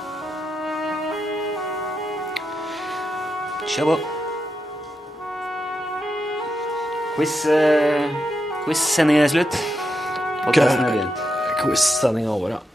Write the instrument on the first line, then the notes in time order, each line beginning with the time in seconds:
cor anglais
0.01 C#4
0.22 D#4
1.12 G#4
1.56 F#4
1.97 G#4
2.18 F#4
2.37 E4
2.78 F#4
3.61 G#4
4.03 A#4
5.19 F#4
6.01 G#4
6.40 A#4
7.56 G#4
8.14 A#4
8.30 G#4
8.51 F#4
8.68 E4
8.86 G#4
9.04 F#4
9.23 G#4
9.38 A#4
9.59 G#4
9.78 F#4
11.15 D#5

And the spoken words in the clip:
Kjør på. Quiz, uh, Quiz-sendingen er slutt. Podcasten er begynt. Quiz-sendinga over, ja.